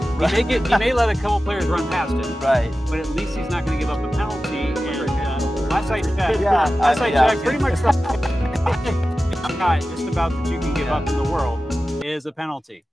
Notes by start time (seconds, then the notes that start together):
Already playing: B3 E4 F#4 G#4
0.02 C#2 C#4 G#4 C#5 C#6, kick, open hi-hat, cabasa
0.20 open hi-hat
0.32 E3 B3 D#4, cabasa
0.36 G#4
0.51 G#1 E4, open hi-hat, cabasa
0.65 D#4, cross-stick, open hi-hat, cabasa
0.96 C#2, cabasa
1.14 kick, open hi-hat, cabasa
1.28 C#2, open hi-hat, cabasa
1.46 C#4
1.59 C#2 E3 B3 D#4 G#4, cross-stick, cabasa
1.77 E4, open hi-hat, cabasa
1.91 C#4, cross-stick, open hi-hat, cabasa
2.08 C#2 B3 E4 G#4
2.23 D#4, open hi-hat, cabasa
2.41 E4, open hi-hat, cabasa
2.54 B1 D#4 F#4 F#5 D#6, kick, open hi-hat, cabasa
2.73 open hi-hat
2.86 D#4 B4, open hi-hat, cabasa
3.04 F#1, open hi-hat, cabasa
3.18 cross-stick, open hi-hat, cabasa
3.36 B3
3.49 B1 D#4, kick, cabasa
3.67 F#4, kick, open hi-hat, cabasa
3.80 B1 A#3 B3 D#4 F#4, open hi-hat, cabasa
3.97 A#3 D#4 G#4
4.11 B1 D#4 G#4 A#4, kick, open hi-hat, cabasa
4.30 F#4, open hi-hat, cabasa
4.44 D#4, cross-stick, open hi-hat, cabasa
4.61 B1 A#3 D#4 B4
4.74 A#3 D#4 F#4 B4, open hi-hat, cabasa
4.92 B3 E4 G#4, open hi-hat, cabasa
5.07 C#2 C#4 G#4 C#6, kick, open hi-hat, cabasa
5.25 open hi-hat
5.37 E3 B3 D#4, cabasa
5.41 G#4
5.56 G#1 E4, open hi-hat, tabla na, cabasa
5.70 D#4 F#4, cross-stick, open hi-hat, cabasa
5.88 tabla tin, tabla ge
6.02 C#2, tabla na, tabla ge, cabasa
6.19 kick, open hi-hat, cabasa
6.34 C#2 E4, open hi-hat, cabasa
6.51 C#4
6.64 C#2 E3 B3 D#4 G#4, cross-stick, tabla na, cabasa
6.83 E4, open hi-hat, cabasa
6.97 C#4 D#4, cross-stick, open hi-hat, cabasa
7.13 C#2 B3 E4 G#4
7.28 D#4, open hi-hat, cabasa
7.46 E4, open hi-hat, cabasa
7.60 E2 E4 F#4 G#4 F#5 B5, kick, open hi-hat, cabasa
7.77 open hi-hat
7.89 B3 E4, cabasa
7.93 B4
8.09 B1, open hi-hat, tabla na, cabasa
8.23 E4, cross-stick, open hi-hat, cabasa
8.40 B3, tabla tin, tabla ge
8.54 E2 E4, kick, tabla na, tabla ge, cabasa
8.72 F#4, kick, open hi-hat, cabasa
8.85 E2 B3 E4 F#4, open hi-hat, cabasa
9.03 B3 E4 G#4, tabla na, tabla tin
9.18 E2 E4, kick, cabasa
9.35 F#4, open hi-hat, cabasa
9.49 E4, cross-stick, open hi-hat, cabasa
9.67 E2, tabla tin
9.81 open hi-hat, tabla na, cabasa
9.97 B3 E4 G#4, open hi-hat, tabla tin, cabasa
10.12 C#2 C#5 C#6, kick, open hi-hat, cabasa
10.30 C#4, open hi-hat
10.42 E3 B3 D#4, cabasa
10.46 G#4
10.60 G#1 E4, open hi-hat, tabla na, cabasa
10.75 C#4, cross-stick, open hi-hat, cabasa
10.92 tabla tin, tabla ge
11.06 C#2 D#4 G#4, tabla na, tabla ge, cabasa
11.25 E4, kick, open hi-hat, cabasa
11.38 C#2 D#4, open hi-hat, cabasa
11.69 C#2 E3 B3 G#4, cross-stick, tabla na, cabasa
11.88 open hi-hat, cabasa